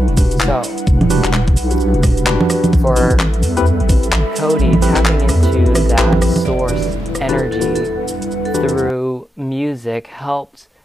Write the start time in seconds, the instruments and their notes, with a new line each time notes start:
Already playing: ambient pad G3 D4 B4 F#5, analog synth pad E4 B4 E5 F#5 B5
0.08 wobble bass E1, closed hi-hat
0.17 tine electric piano D4 F#4 G4 B4, kick, open hi-hat, shaker
0.31 closed hi-hat, shaker
0.40 wobble bass E1, clap, shaker
0.64 open hi-hat, shaker
0.78 closed hi-hat, shaker
0.87 wobble bass E1, kick, shaker
1.01 closed hi-hat, high conga
1.10 tine electric piano D4 F#4 G4 B4, open hi-hat, shaker
1.24 wobble bass E1, clap, closed hi-hat, shaker
1.33 clap, shaker
1.47 kick, closed hi-hat
1.57 wobble bass B1, open hi-hat, shaker
1.71 tine electric piano D4 F#4 G4 B4, closed hi-hat, shaker
1.80 shaker
1.94 wobble bass E1, closed hi-hat
2.03 kick, cross-stick, open hi-hat, shaker
2.17 closed hi-hat, shaker
2.27 wobble bass E1, tine electric piano D4 F#4 G4 B4, clap, shaker
2.41 high conga
2.50 cross-stick, open hi-hat, shaker
2.64 closed hi-hat, high conga, shaker
2.73 wobble bass A1, ambient pad G3 C4 E4 B4, analog synth pad A4, kick, shaker
2.87 closed hi-hat
2.95 tine electric piano C4 E4 G4 B4, analog synth pad E5, open hi-hat, shaker
3.10 wobble bass A1, kick, closed hi-hat, shaker
3.20 clap, shaker
3.34 closed hi-hat
3.43 wobble bass E2, open hi-hat, shaker
3.47 analog synth pad B5
3.57 tine electric piano C4 E4 G4 B4, closed hi-hat, shaker
3.66 shaker
3.80 wobble bass A1, closed hi-hat
3.89 tine electric piano C4 E4 G4 B4, kick, open hi-hat, shaker
4.03 closed hi-hat, shaker
4.13 wobble bass A1, clap, shaker
4.36 open hi-hat, shaker
4.50 closed hi-hat, shaker
4.59 wobble bass A1, shaker
4.73 closed hi-hat, high conga
4.82 tine electric piano C4 E4 G4 B4, open hi-hat, shaker
4.96 wobble bass A1, clap, closed hi-hat, shaker
5.06 clap, shaker
5.20 closed hi-hat
5.29 wobble bass E2, cross-stick, open hi-hat, shaker
5.43 tine electric piano C4 E4 G4 B4, closed hi-hat, shaker
5.52 shaker
5.66 wobble bass A1, closed hi-hat
5.75 cross-stick, open hi-hat, shaker
5.89 closed hi-hat, shaker
5.99 wobble bass A1, tine electric piano C4 E4 G4 B4, clap, shaker
6.13 high conga
6.22 cross-stick, open hi-hat, shaker
6.36 closed hi-hat, high conga, shaker
6.45 ambient pad E2 G3 B3 D4 F#5, analog synth pad E4, vibraphone D5, impact, shaker
6.57 analog synth pad B4, closed hi-hat
6.68 tine electric piano E3 D4 F#4 G4 B4, vibraphone D5, shaker
6.82 closed hi-hat, shaker
6.92 shaker
7.02 analog synth pad F#5, closed hi-hat
7.15 cross-stick, shaker
7.29 tine electric piano E3 D4 F#4 G4 B4, vibraphone A4, closed hi-hat, shaker
7.38 shaker
7.52 vibraphone A4, closed hi-hat
7.61 tine electric piano E3 D4 F#4 G4 B4, shaker
7.75 vibraphone A4, closed hi-hat, shaker
7.85 shaker
8.08 shaker
8.22 closed hi-hat, shaker
8.31 shaker
8.45 vibraphone A4, closed hi-hat
8.54 tine electric piano E3 D4 F#4 G4 B4, shaker
8.69 closed hi-hat, shaker
8.78 shaker